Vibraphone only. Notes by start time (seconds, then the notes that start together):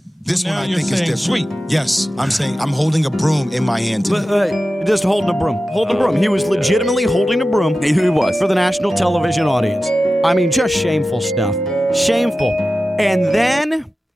4.30 D#5
4.52 D5
5.22 F5
5.68 D#5
6.15 D5
6.61 C5
6.83 B4
7.99 D#5
8.22 D5
8.92 F5
9.39 D#5
9.86 C#5
10.31 C5
10.55 A#4
11.24 C5
11.69 C#5
12.16 D#5
12.39 D#5
13.08 C#5
13.31 D5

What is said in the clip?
This Well, one I you're think is saying different. sweep. Yes, I'm saying I'm holding a broom in my hand today. But, uh, Just holding a broom. Holding a broom. He was legitimately holding a broom. He, he was. for the national television audience. I mean, just shameful stuff. Shameful. And then,